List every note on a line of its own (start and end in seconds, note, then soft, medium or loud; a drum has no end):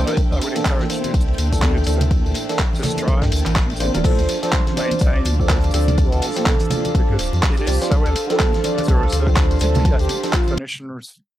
0.00 4.00 A#3 medium
0.00 4.00 D4 medium
0.00 10.58 D4 medium
0.00 10.58 G4 medium
0.00 4.00 A4 medium
0.00 4.00 C5 medium
0.00 10.58 C5 medium
0.00 0.28 E5 medium
0.00 4.00 E5 medium
0.00 4.05 G5 medium
0.07 0.20 E3 medium
0.07 0.20 A#3 medium
0.07 0.20 D4 medium
0.07 0.20 A#4 medium
0.07 snare soft
0.07 closed hi-hat medium
0.07 tambourine soft
0.13 5.54 D5 medium
0.13 ride medium
0.17 kick loud
0.17 closed hi-hat medium
0.17 tambourine soft
0.31 0.40 D2 loud
0.31 tambourine soft
0.42 open hi-hat loud
0.42 ride medium
0.42 tambourine medium
0.55 0.87 E3 medium
0.55 0.87 A#3 medium
0.55 0.87 D4 medium
0.55 0.87 A4 medium
0.55 snare medium
0.55 closed hi-hat medium
0.55 tambourine soft
0.65 kick loud
0.65 snare loud
0.65 clap loud
0.65 closed hi-hat medium
0.65 ride medium
0.65 tambourine soft
0.79 snare medium
0.79 high conga medium
0.89 1.49 E3 medium
0.89 1.49 A#3 medium
0.89 1.49 D4 medium
0.89 1.49 C5 medium
0.89 open hi-hat loud
0.89 ride medium
0.89 tambourine medium
1.04 closed hi-hat medium
1.04 ride soft
1.04 tambourine soft
1.04 high conga medium
1.14 1.34 C2 loud
1.14 kick loud
1.14 closed hi-hat medium
1.14 ride medium
1.14 tambourine soft
1.28 ride soft
1.38 1.84 D2 medium
1.38 open hi-hat loud
1.38 ride medium
1.38 tambourine medium
1.52 1.84 E3 medium
1.52 1.84 A#3 medium
1.52 1.84 D4 medium
1.52 1.84 A4 medium
1.52 kick medium
1.52 closed hi-hat medium
1.52 tambourine soft
1.62 kick loud
1.62 snare loud
1.62 clap loud
1.62 closed hi-hat medium
1.62 ride medium
1.62 tambourine soft
1.77 tambourine soft
1.86 2.21 D2 medium
1.86 2.46 E3 medium
1.86 2.46 A#3 medium
1.86 2.46 D4 medium
1.86 2.46 A4 medium
1.86 open hi-hat loud
1.86 ride medium
1.86 tambourine medium
2.01 closed hi-hat medium
2.01 ride soft
2.01 tambourine soft
2.01 low conga medium
2.11 kick loud
2.11 closed hi-hat medium
2.11 ride medium
2.11 tambourine soft
2.25 2.33 D2 loud
2.25 tambourine soft
2.34 open hi-hat loud
2.34 ride medium
2.34 tambourine medium
2.49 2.62 E3 medium
2.49 2.62 A#3 medium
2.49 2.62 D4 medium
2.49 2.62 A4 medium
2.49 snare soft
2.49 open hi-hat medium
2.49 tambourine soft
2.59 kick loud
2.59 snare loud
2.59 clap loud
2.59 closed hi-hat medium
2.59 ride medium
2.59 tambourine soft
2.73 tambourine soft
2.73 high conga medium
2.83 3.78 E3 medium
2.83 3.78 A#3 medium
2.83 3.78 D4 medium
2.83 3.78 A4 medium
2.83 snare loud
2.83 open hi-hat loud
2.83 ride medium
2.83 tambourine medium
2.83 low conga medium
2.97 closed hi-hat medium
2.97 tambourine soft
2.97 high conga medium
3.08 kick loud
3.08 closed hi-hat medium
3.08 ride medium
3.08 tambourine soft
3.22 3.30 G2 loud
3.22 kick medium
3.22 snare loud
3.22 ride medium
3.22 tambourine soft
3.32 3.43 D2 medium
3.32 open hi-hat loud
3.32 ride medium
3.32 tambourine medium
3.46 3.90 A1 medium
3.46 clap soft
3.46 closed hi-hat medium
3.46 tambourine soft
3.46 high conga medium
3.56 kick loud
3.56 clap loud
3.56 open hi-hat medium
3.56 tambourine soft
3.70 ride medium
3.70 tambourine soft
3.80 3.91 E3 medium
3.80 3.91 A#3 medium
3.80 3.91 D4 medium
3.80 3.91 C5 loud
3.80 open hi-hat loud
3.80 tambourine medium
3.94 4.03 D1 medium
3.94 4.03 E3 medium
3.94 4.03 A#3 medium
3.94 4.03 D4 medium
3.94 4.03 A#4 loud
3.94 closed hi-hat medium
3.94 ride medium
3.94 tambourine soft
3.94 high conga medium
4.04 4.37 F3 loud
4.04 4.37 C4 medium
4.04 4.37 D4 medium
4.04 4.37 A4 loud
4.04 4.38 C5 loud
4.04 10.58 C5 medium
4.04 10.58 F5 medium
4.04 10.58 A5 medium
4.04 7.88 D6 medium
4.04 kick loud
4.04 closed hi-hat medium
4.04 crash loud
4.04 ride medium
4.04 tambourine soft
4.19 4.27 D2 loud
4.19 closed hi-hat soft
4.19 tambourine soft
4.29 open hi-hat loud
4.29 ride medium
4.29 tambourine medium
4.42 4.75 F3 medium
4.42 4.75 C4 medium
4.42 4.75 D4 medium
4.42 4.75 A4 medium
4.42 4.63 C5 medium
4.42 snare soft
4.42 closed hi-hat medium
4.42 tambourine soft
4.52 10.58 F5 loud
4.52 kick loud
4.52 snare loud
4.52 clap loud
4.52 closed hi-hat medium
4.52 ride medium
4.52 tambourine soft
4.67 4.97 C5 loud
4.67 snare medium
4.67 closed hi-hat soft
4.67 high conga medium
4.77 5.36 F3 medium
4.77 5.36 C4 medium
4.77 5.36 D4 medium
4.77 5.36 D5 medium
4.77 open hi-hat loud
4.77 ride medium
4.77 tambourine medium
4.77 muted conga medium
4.91 closed hi-hat medium
4.91 ride soft
4.91 tambourine soft
4.91 high conga medium
5.01 5.22 C2 medium
5.01 5.34 D5 loud
5.01 kick loud
5.01 closed hi-hat medium
5.01 ride medium
5.01 tambourine soft
5.16 ride soft
5.25 5.71 D2 medium
5.25 open hi-hat loud
5.25 ride medium
5.25 tambourine medium
5.25 muted conga medium
5.39 5.71 F3 medium
5.39 5.71 C4 medium
5.39 5.71 D4 medium
5.39 5.71 A4 medium
5.39 kick medium
5.39 tambourine soft
5.49 kick loud
5.49 snare loud
5.49 clap loud
5.49 closed hi-hat medium
5.49 ride medium
5.49 tambourine soft
5.64 closed hi-hat soft
5.64 tambourine soft
5.74 6.08 D2 loud
5.74 6.33 F3 medium
5.74 6.33 C4 medium
5.74 6.33 D4 medium
5.74 6.33 A4 medium
5.74 6.07 D5 loud
5.74 open hi-hat loud
5.74 ride medium
5.74 tambourine medium
5.88 closed hi-hat soft
5.88 ride soft
5.88 tambourine soft
5.88 low conga loud
5.98 kick loud
5.98 closed hi-hat medium
5.98 ride medium
5.98 tambourine soft
6.12 6.20 D2 loud
6.12 6.43 A4 loud
6.12 closed hi-hat soft
6.12 tambourine soft
6.22 open hi-hat loud
6.22 ride medium
6.22 tambourine medium
6.36 6.49 F3 medium
6.36 6.49 C4 medium
6.36 6.49 D4 medium
6.36 6.49 A4 medium
6.36 snare soft
6.36 open hi-hat medium
6.36 tambourine soft
6.46 6.80 A4 loud
6.46 kick loud
6.46 snare loud
6.46 clap loud
6.46 closed hi-hat medium
6.46 ride medium
6.46 tambourine soft
6.60 closed hi-hat soft
6.60 high conga medium
6.70 7.65 F3 medium
6.70 7.65 C4 medium
6.70 7.65 D4 medium
6.70 7.65 A4 medium
6.70 open hi-hat loud
6.70 ride medium
6.70 tambourine medium
6.70 low conga loud
6.85 7.15 A4 medium
6.85 closed hi-hat medium
6.85 tambourine soft
6.85 high conga medium
6.95 kick loud
6.95 closed hi-hat medium
6.95 ride medium
6.95 tambourine soft
7.09 7.17 G2 loud
7.19 7.30 D1 medium
7.19 snare medium
7.19 open hi-hat loud
7.19 ride medium
7.19 tambourine medium
7.33 7.41 F2 medium
7.33 tambourine soft
7.33 muted conga medium
7.43 kick loud
7.43 snare loud
7.43 clap loud
7.43 closed hi-hat medium
7.43 ride medium
7.43 tambourine soft
7.57 7.88 G4 loud
7.57 closed hi-hat soft
7.57 tambourine soft
7.67 7.79 C2 loud
7.67 7.78 F3 medium
7.67 7.78 C4 medium
7.67 7.78 D4 medium
7.67 7.78 D5 loud
7.67 open hi-hat loud
7.67 ride medium
7.67 tambourine medium
7.81 7.94 F3 medium
7.81 7.94 C4 medium
7.81 7.94 D4 medium
7.81 7.94 C5 medium
7.81 snare medium
7.81 closed hi-hat soft
7.81 tambourine soft
7.91 8.25 A4 loud
7.91 10.58 C6 medium
7.91 kick loud
7.91 closed hi-hat medium
7.91 ride medium
7.91 tambourine soft
8.06 8.14 D2 loud
8.06 closed hi-hat soft
8.06 tambourine soft
8.16 open hi-hat loud
8.16 ride medium
8.16 tambourine medium
8.30 8.62 F3 medium
8.30 8.62 C4 medium
8.30 8.62 D4 medium
8.30 8.62 A4 medium
8.30 8.51 A4 medium
8.30 snare medium
8.30 closed hi-hat medium
8.30 tambourine soft
8.40 kick loud
8.40 snare loud
8.40 clap loud
8.40 closed hi-hat medium
8.40 ride loud
8.40 tambourine soft
8.53 8.85 A4 loud
8.53 snare medium
8.53 closed hi-hat soft
8.53 high conga medium
8.64 9.23 F3 medium
8.64 9.23 C4 medium
8.64 9.23 D4 medium
8.64 9.23 D5 medium
8.64 open hi-hat loud
8.64 ride medium
8.64 tambourine medium
8.64 muted conga medium
8.78 closed hi-hat soft
8.78 ride soft
8.78 tambourine soft
8.78 high conga medium
8.88 9.09 C2 medium
8.88 9.21 A4 loud
8.88 kick loud
8.88 closed hi-hat medium
8.88 ride medium
8.88 tambourine soft
9.03 ride soft
9.12 9.58 D2 medium
9.12 open hi-hat loud
9.12 ride medium
9.12 tambourine medium
9.12 muted conga medium
9.27 9.58 F3 medium
9.27 9.58 C4 medium
9.27 9.58 D4 medium
9.27 9.58 A4 medium
9.27 kick medium
9.27 tambourine soft
9.36 kick loud
9.36 snare loud
9.36 clap loud
9.36 closed hi-hat medium
9.36 ride medium
9.36 tambourine soft
9.51 closed hi-hat soft
9.51 tambourine soft
9.61 9.95 D2 medium
9.61 10.20 F3 medium
9.61 10.20 C4 medium
9.61 10.20 D4 medium
9.61 9.94 A4 medium
9.61 10.20 A4 medium
9.61 open hi-hat loud
9.61 ride medium
9.61 tambourine medium
9.74 closed hi-hat soft
9.74 ride soft
9.74 tambourine soft
9.74 low conga loud
9.85 kick loud
9.85 closed hi-hat medium
9.85 ride medium
9.85 tambourine soft
9.99 10.07 D2 loud
9.99 10.30 G4 loud
9.99 closed hi-hat soft
9.99 tambourine soft
10.09 open hi-hat loud
10.09 ride medium
10.09 tambourine medium
10.23 10.36 F3 medium
10.23 10.36 C4 medium
10.23 10.36 D4 medium
10.23 10.36 A4 medium
10.23 snare medium
10.23 open hi-hat medium
10.23 tambourine soft
10.33 10.58 F4 loud
10.33 kick loud
10.33 snare loud
10.33 clap loud
10.33 closed hi-hat medium
10.33 ride medium
10.33 tambourine soft
10.48 closed hi-hat soft
10.48 tambourine soft
10.48 high conga medium